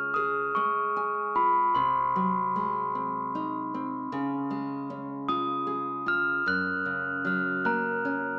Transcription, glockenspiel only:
0.00 0.17 F6 medium
0.14 0.56 D#6 medium
0.55 1.38 C#6 medium
1.36 1.76 B5 medium
1.75 3.68 C6 medium
5.29 6.08 D#6 medium
6.08 6.47 F6 medium
6.48 7.28 F#6 medium
7.27 7.67 F6 medium
7.65 8.38 A#5 medium
7.65 8.38 F#6 medium

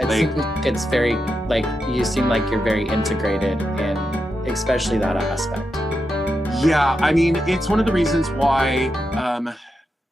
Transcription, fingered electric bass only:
0.02 0.52 D2 loud
0.55 1.39 D2 medium
1.45 1.78 A1 loud
1.81 1.98 A1 medium
1.98 2.82 G1 loud
2.88 3.38 D2 loud
3.42 4.25 D2 loud
4.31 4.81 A1 loud
4.84 5.68 G1 medium
5.74 6.24 D2 medium
6.27 7.10 D2 loud
7.16 7.50 D2 loud
7.52 7.69 A1 medium
7.70 8.53 G1 loud
8.58 9.08 D2 loud
9.12 9.24 D2 medium

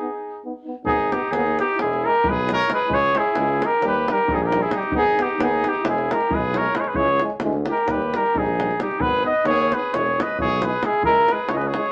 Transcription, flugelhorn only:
0.00 0.46 G#4 loud
0.86 1.14 G#4 loud
1.12 1.33 G4 loud
1.31 1.58 G#4 medium
1.60 1.79 G4 loud
1.81 2.07 G#4 loud
2.05 2.30 A#4 loud
2.28 2.51 B4 loud
2.54 2.70 C#5 medium
2.73 2.96 B4 loud
2.94 3.20 C#5 loud
3.19 3.67 G#4 loud
3.66 3.85 A#4 loud
3.88 4.14 B4 loud
4.13 4.36 A#4 loud
4.35 4.48 G#4 medium
4.47 4.64 A#4 medium
4.62 4.79 G#4 medium
4.78 4.95 G4 medium
4.97 5.23 G#4 loud
5.22 5.45 G4 loud
5.44 5.70 G#4 loud
5.68 5.88 G4 loud
5.89 6.14 G#4 medium
6.12 6.36 A#4 medium
6.35 6.58 B4 medium
6.56 6.77 C#5 medium
6.75 6.82 B4 loud
6.81 6.90 C#5 medium
6.88 6.97 B4 medium
6.96 7.22 C#5 loud
7.72 7.92 A#4 medium
7.91 8.18 B4 loud
8.17 8.39 A#4 loud
8.38 8.81 G#4 medium
8.82 9.02 G4 loud
9.01 9.26 B4 loud
9.26 9.45 D#5 loud
9.47 9.75 C#5 loud
9.74 9.96 B4 loud
9.94 10.23 C#5 medium
10.22 10.40 D#5 loud
10.41 10.65 C#5 medium
10.64 10.86 B4 loud
10.85 11.04 G#4 loud
11.05 11.34 A#4 loud
11.32 11.51 B4 loud
11.49 11.54 C#5 medium
11.49 11.66 D#5 medium
11.65 11.91 C#5 medium

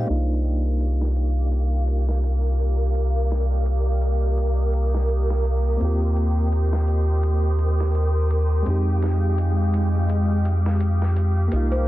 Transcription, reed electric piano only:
0.00 0.11 G#3 loud
0.00 0.10 C4 loud
0.00 0.10 D#4 loud
0.00 0.11 G4 loud
0.05 5.75 A#3 medium
0.05 5.76 D4 medium
0.10 5.77 D#4 medium
0.10 5.79 F4 medium
5.77 8.61 A#3 medium
5.77 8.62 C4 medium
5.82 8.63 F4 medium
5.82 8.65 G4 medium
8.62 11.46 G#3 medium
8.62 11.48 C4 medium
8.68 11.49 D#4 medium
8.68 11.50 G4 medium
11.48 11.88 A#3 medium
11.53 11.88 D#4 medium
11.53 11.88 F4 medium

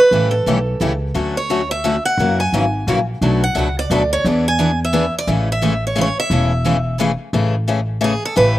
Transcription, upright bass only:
0.11 0.39 A1 medium
0.47 0.76 B1 medium
0.81 1.10 C#2 medium
1.15 1.97 D2 medium
2.18 2.45 F#2 medium
2.52 2.82 G#1 medium
2.87 3.16 A#1 medium
3.21 3.49 B1 medium
3.55 3.85 C#2 medium
3.90 4.19 D2 medium
4.24 5.07 E2 medium
5.27 6.10 A1 medium
6.30 7.13 E1 medium
7.33 8.16 A1 medium
8.37 8.59 A1 medium

